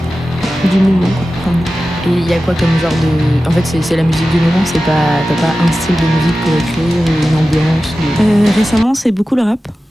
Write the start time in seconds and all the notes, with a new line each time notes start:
0.11 E1 E2 B2
0.41 G1 G2 D3 G3, snare, china
0.71 E1 E2 B2
1.01 E1 E2 B2, china
1.34 E1 E2 B2
1.65 F1 F2 C3 F3, kick, china
1.95 E1 E2 B2
2.27 E1 E2 B2, china
2.56 A1 A2 E3 A3, kick
2.87 E1 E2 B2, snare, china
2.92 E2 B2
3.19 E1 E2 B2
3.50 E1 E2 B2, china
3.81 E1 E2 B2
4.12 F1 F2 C3 F3, kick, china
4.74 A#1 A#2 F3 A#3, kick, china
5.38 snare, china
5.68 E1 E2 B2 E3, kick
5.98 A#1 A#2 F3 A#3, kick, china
6.29 kick
6.44 snare
6.59 E1 E2 B2, kick, ride
6.74 E1 E2 B2
6.89 E1 E2 B2, ride
7.07 E1 E2 B2, kick
7.21 E1 E2 B2, snare, ride
7.37 E1 E2 B2
7.52 F1 F2 C3, kick, ride
7.69 E1 E2 B2
7.83 E1 E2 B2, kick, ride
8.00 A#1 A#2 F3
8.15 E1 E2 B2, ride
8.46 E1 E2 B2, snare, ride
8.62 E1 E2 B2
8.77 F1 F2 C3, kick, ride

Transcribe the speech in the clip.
du moment, quoi. Enfin, de- Et il y a quoi comme genre de. En fait, c'est c'est la musique du moment, c'est pas. T'as pas un style de musique pour écrire ou une ambiance ou... Euh, récemment, c'est beaucoup le rap.